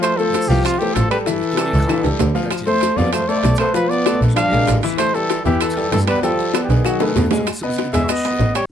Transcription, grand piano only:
\new Staff \with { instrumentName = "Grand piano" } { \time 4/4 \key a \minor \tempo 4 = 194 <f f' f''>8 <a a' c''>4 <f f' f''>4 <a a' c''>4 <g g' a'>8 | <e e' e''>4 <g g' a'>4 <e e' e''>8 <g g' a'>4 <f f' f''>8~ | <f f' f''>8 <a a' c''>4 <f f' f''>4 <a a' c''>4 <a a' b'>8 | <f f' f''>4 <a a' b'>4 <f f' f''>8 <aes aes' bes'>4 <e e' e''>8~ |
<e e' e''>8 <g g' a'>4 <e e' e''>4 <g g' a'>4 <b b' d''>8 | <g g' g''>4 <b b' d''>4 <fis fis' fis''>8 <a a' b'>4 <gis gis' gis''>8 | \key e \major r8 <b b' dis''>4 <gis gis' gis''>8 <b b' dis''>8 <b b' dis''>4 <g g' g''>8 | }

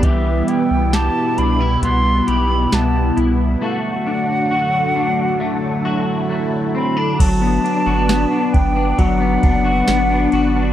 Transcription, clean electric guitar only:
\new Staff \with { instrumentName = "Clean electric guitar" } { \time 4/4 \key g \major \tempo 4 = 67 <e g'>8 e'8 g'8 d'16 e'16 b8 g'8 b8 e'8 | <a fis'>8 d'8 fis'8 d'8 a8 fis'8 a8 c'16 d'16 | fis16 b16 d'16 fis'16 b16 d'8 d'16 fis16 b16 d'16 fis'16 b16 d'16 fis'16 d'16 | }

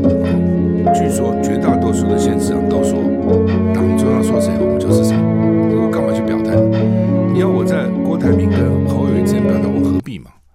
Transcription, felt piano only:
\new Staff \with { instrumentName = "Felt piano" } { \time 4/4 \key fis \minor \tempo 4 = 74 << { cis''4 eis''4 eis''8 gis'4. | a'2 b'2 | cis''2 a'4. r8 | } \\ { \tuplet 3/2 { eis,8 eis8 cis'8 gis'8 cis''8 cis'8 eis,8 eis8 cis'8 gis'8 cis''8 cis'8 } | \tuplet 3/2 { fis,8 fis8 fis'8 a'8 d''8 fis'8 a,8 e8 e'8 a'8 cis''8 e'8 } | \tuplet 3/2 { a,8 a8 cis'8 fis'8 cis''8 cis'8 fis,8 cis8 cis'8 fis'8 cis''8 cis'8 } | } >> }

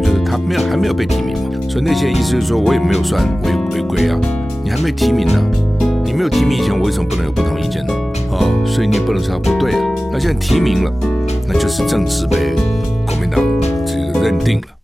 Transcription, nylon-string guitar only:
\new Staff \with { instrumentName = "Nylon-string guitar" } { \time 4/4 \key a \major \tempo 4 = 115 << { <c' e' a'>4 <c' e' a'>4 <c' e' a'>4. <fis cis' f'>8~ | <fis cis' f'>4 <fis cis' eis'>4 <fis bis e'>8 <fis bis e'>4 <b e' gis'>8~ | <b e' gis'>4 r8 <b e' gis'>4. <b e' gis'>8 r8 | <d' a' cis''>8 <d' a' cis''>4. <d' gis' cis''>8 r8 <d' gis' cis''>4 |
<cis' fis' b'>4 <cis' fis' b'>4 <e' g' ais'>8 <e' g' ais'>4. | <a d' fis'>8 r8 <a d' fis'>8 r8 <d' gis' cis''>8 <d' gis' cis''>4 <cis' gis' b'>8~ | <cis' gis' b'>4 r8 <cis' gis' b'>4. <cis' gis' b'>4 | } \\ { f2 c2 | dis2 gis,2 | cis2 gis,2 | b2 e2 |
a2 fis2 | b,2 e2 | a2 e2 | } >> }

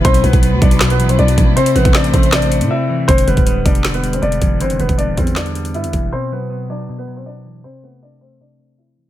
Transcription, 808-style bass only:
\new Staff \with { instrumentName = "808-style bass" } { \clef bass \time 4/4 \key e \minor \tempo 4 = 158 b,,8 b,,16 b,,8 d,16 b,,4 a,,16 b,,16 b,,8 a,,8 | r8 a,,16 a,,8. a,,4~ a,,16 a,16 r4 | e,,8 e,,16 d,,8. e,,4. e,,8 e,,8 | g,,16 e,,16 e,,16 e,,8 d,,16 e,4. g,16 e,16 e,,8 |
r1 | r1 | }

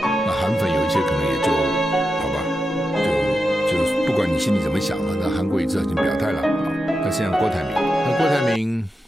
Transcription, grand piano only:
<<
  \new Staff \with { instrumentName = "Grand piano" } { \time 6/8 \key cis \minor \tempo 4. = 41 <cis'' a'' cis'''>4 <b' b''>8 <a' e'' a''>8 <fis' cis'' fis''>4 | <gis' dis'' gis''>4. r4. | <cis' gis' cis''>8 <dis' dis''>8 <e' e''>8 <fis' fis''>8 <gis' gis''>8 <fis' fis''>8 | }
  \new Staff \with { instrumentName = "Grand piano" } { \clef bass \time 6/8 \key cis \minor a,16 a16 e16 cis'16 e16 e'16 cis'16 e16 cis'16 e16 cis'16 e16 | gis,16 dis16 gis16 bis16 dis'16 bis16 gis16 dis16 gis16 dis'16 bis16 gis16 | cis,8 <e gis cis'>4. <e gis cis'>4 | }
>>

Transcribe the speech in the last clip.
那韩粉有一些可能也就好吧，就就不管你心里怎么想了，那韩国瑜这已经表态了啊。那现在郭台铭，那郭台铭